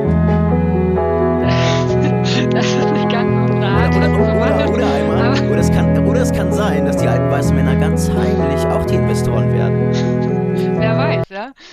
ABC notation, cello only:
X:1
M:4/4
L:1/8
Q:1/4=65
K:E
V:1 name="Cello" clef=bass
G, F, E, E, F, G,3 | B, A, G,4 F, E, | G, F, E, G, G,2 F, E, |]